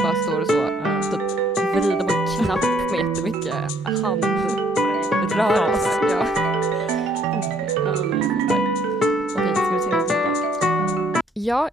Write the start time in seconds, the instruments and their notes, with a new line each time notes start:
Already playing: balafon G3 A4 B4, kora B4
0.13 balafon B4
0.22 shaker
0.31 balafon A4
0.49 balafon D4, kora A4, shaker
0.67 balafon E5
0.85 balafon G3 G4, kora G4
1.02 shaker
1.20 balafon B4
1.29 shaker
1.38 balafon B4
1.55 kora G4, shaker
1.73 balafon D4 D5
1.82 shaker
1.90 balafon E5
2.00 shaker
2.08 balafon E3, kora B4, shaker
2.35 shaker
2.44 balafon F#4
2.56 kora C#5
2.62 balafon B3, kora B4, shaker
2.79 balafon C#5
2.88 shaker
2.98 balafon E3 E4
3.15 shaker
3.33 balafon F#4, shaker
3.42 shaker
3.51 balafon D3, shaker
3.69 shaker
3.87 balafon A3 A4
3.96 shaker
4.05 balafon B4
4.22 balafon G3, kora G4, shaker
4.49 shaker
4.58 balafon A4
4.76 balafon D4, kora B4, shaker
4.94 balafon E5
5.03 shaker
5.12 balafon G3 G4, kora C#5
5.29 kora B4, shaker
5.46 kora A4, balafon B4
5.56 shaker
5.65 kora G4, balafon B4
5.73 shaker
5.82 kora B4, shaker
6.00 balafon D4, kora A4
6.09 shaker
6.18 kora G4, balafon E5
6.26 shaker
6.35 balafon E3, kora B4, shaker
6.45 balafon E5
6.54 balafon A4
6.62 balafon B4, shaker
6.72 balafon C#5
6.80 balafon D5
6.89 balafon B3 E5, shaker
6.98 balafon F#5
7.06 balafon G5
7.15 balafon A5, shaker
7.24 balafon E3 G5
7.33 balafon F#5
7.42 balafon E5, shaker
7.51 balafon D5, shaker
7.59 balafon C#5
7.68 balafon B4, shaker
7.76 balafon D3 A4
7.86 balafon G4
7.94 balafon F#4, shaker
8.03 balafon E4
8.12 balafon A3 D4
8.21 balafon C#4, shaker
8.30 balafon B3
8.39 balafon C#4, shaker
8.48 balafon G3, kora B4, shaker
8.66 balafon B4
8.76 shaker
8.84 balafon A4
9.01 balafon D4, kora A4, shaker
9.29 shaker
9.38 balafon G3 B4, kora G4
9.55 kora F#4, shaker
9.64 shaker
9.73 balafon B4
9.82 shaker
9.91 kora E4, balafon B4
10.00 shaker
10.08 kora D4, shaker
10.26 balafon D4 D5
10.35 shaker
10.43 balafon E5
10.53 shaker
10.61 balafon E3, kora F#4, shaker
10.79 balafon G3
10.88 shaker
10.97 balafon F#4
11.14 balafon B3, kora E4, shaker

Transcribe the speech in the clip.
bara står och så ja. Vrider på en knapp med jättemycket handrörelser. Fas. Ja. Boom. Ja. Nej, jag fattar. Okej, ska du se någonting idag? ja,